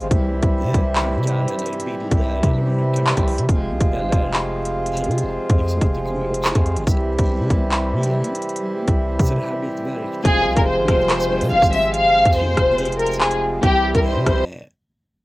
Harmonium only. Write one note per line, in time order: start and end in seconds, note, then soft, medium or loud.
0.00 3.45 C3 medium
0.11 3.46 E3 medium
0.11 3.46 G3 medium
0.11 3.46 E4 medium
3.49 6.84 C3 medium
3.49 6.84 F3 medium
3.49 6.84 G#3 medium
3.49 6.84 F4 medium
6.87 10.22 C3 medium
6.87 10.22 E3 medium
6.87 10.22 G3 medium
6.87 10.22 E4 medium
10.25 14.45 C3 medium
10.25 13.60 F3 medium
10.25 13.60 G#3 medium
10.25 13.60 F4 medium
13.63 14.45 E3 medium
13.63 14.45 G3 medium
13.63 14.45 E4 medium